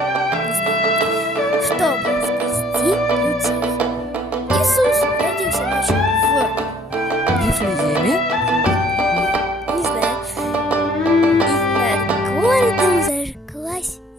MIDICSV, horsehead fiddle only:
0, 0, Header, 1, 2, 480
1, 0, Start_track
1, 0, Tempo, 692042
1, 1192, Time_signature, 4, 2, 24, 8
1, 9074, End_track
2, 0, Start_track
2, 0, Title_t, "Horsehead fiddle"
2, 0, Program_c, 0, 110
2, 0, Note_on_c, 0, 79, 81
2, 232, Note_on_c, 0, 76, 93
2, 243, Note_off_c, 0, 79, 0
2, 959, Note_on_c, 0, 74, 74
2, 969, Note_off_c, 0, 76, 0
2, 1186, Note_on_c, 0, 76, 81
2, 1197, Note_off_c, 0, 74, 0
2, 1437, Note_on_c, 0, 74, 69
2, 1447, Note_off_c, 0, 76, 0
2, 1675, Note_off_c, 0, 74, 0
2, 1682, Note_on_c, 0, 74, 74
2, 2852, Note_off_c, 0, 74, 0
2, 3116, Note_on_c, 0, 72, 69
2, 3351, Note_on_c, 0, 74, 74
2, 3361, Note_off_c, 0, 72, 0
2, 3601, Note_on_c, 0, 76, 76
2, 3612, Note_off_c, 0, 74, 0
2, 3841, Note_on_c, 0, 79, 80
2, 3851, Note_off_c, 0, 76, 0
2, 4079, Note_off_c, 0, 79, 0
2, 4093, Note_on_c, 0, 81, 83
2, 4538, Note_off_c, 0, 81, 0
2, 4803, Note_on_c, 0, 79, 74
2, 5051, Note_on_c, 0, 76, 75
2, 5062, Note_off_c, 0, 79, 0
2, 5297, Note_on_c, 0, 74, 70
2, 5307, Note_off_c, 0, 76, 0
2, 5526, Note_on_c, 0, 76, 81
2, 5536, Note_off_c, 0, 74, 0
2, 5772, Note_on_c, 0, 81, 81
2, 5783, Note_off_c, 0, 76, 0
2, 6007, Note_on_c, 0, 79, 90
2, 6017, Note_off_c, 0, 81, 0
2, 6722, Note_off_c, 0, 79, 0
2, 7188, Note_on_c, 0, 62, 81
2, 7553, Note_on_c, 0, 64, 97
2, 7564, Note_off_c, 0, 62, 0
2, 7911, Note_on_c, 0, 67, 97
2, 7921, Note_off_c, 0, 64, 0
2, 8390, Note_off_c, 0, 67, 0
2, 8410, Note_on_c, 0, 67, 87
2, 9074, Note_off_c, 0, 67, 0
2, 9074, End_track
0, 0, End_of_file